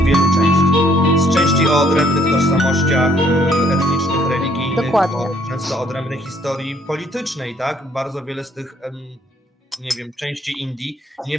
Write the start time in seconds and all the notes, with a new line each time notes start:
Already playing: E1 A2 C#4 E4 A4
0.11 F#2 C#3 F#3 A#3 C#6
0.42 E4
0.73 A#4
1.04 E4
1.34 C#4 E6
1.65 A#4 D#6
1.95 C#4 E6
2.26 E4
2.56 F#2 F#6
2.87 E4
3.17 A#4
3.48 E4 D#6
3.79 C#4 C#6
4.09 A#4
4.40 C#4
4.70 E4
5.01 A2 E3 A3 C#6
5.32 E4
5.62 A4
5.93 E4
6.24 C#4 E6
6.54 A4 D#6
6.85 C#4
7.16 E4 C#6
7.46 B2 C#3 F#3 B3 D#4 B5
7.77 C#4
8.07 F#4
8.38 C#4
8.69 B3
8.99 F#4
9.30 B3
9.60 C#4